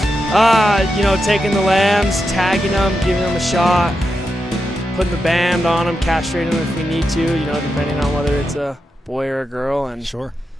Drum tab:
CC |x-x-x-x-x-x-x-x-|x-x-x-x-x-x-----|x---------------|----------------|
RD |----------------|----------------|--x-x-x-x-x-x-x-|x-x-x-x-x-x-----|
SD |----o-------o---|----o-------oo--|----o-------o---|----o--o----o---|
T2 |----------------|--------------o-|----------------|--------------o-|
FT |----------------|---------------o|----------------|---------------o|
BD |o-----o-o-------|o-----o-o-------|o-------o-------|o-------o-------|

CC |--x-------------|
RD |----------------|
SD |o---------------|
T2 |----------------|
FT |----------------|
BD |o-o-------------|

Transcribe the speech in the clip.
uh, you know, taking the lambs, tagging them, giving them a shot, putting the band on them, castrating them if we need to. You know, depending on whether it's a boy or a girl, and Sure.